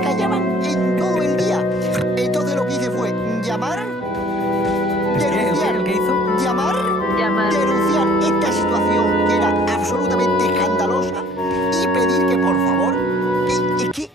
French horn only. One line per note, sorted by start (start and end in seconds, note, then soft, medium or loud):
0.00 3.64 F#3 soft
4.01 5.56 G3 soft
5.54 7.02 F#3 soft
7.01 8.44 G3 soft
8.45 9.72 G#3 medium
9.89 11.07 F#3 medium
11.38 12.90 F#3 soft
12.93 13.91 F#3 soft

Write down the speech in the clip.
callaban en todo el día. Entonces lo que hice fue llamar, ¿El qué? ¿El qué? denunciar, ¿El qué hizo? llamar, Llamar. denunciar esta situación que era absolutamente escandalosa y pedir que por favor es que,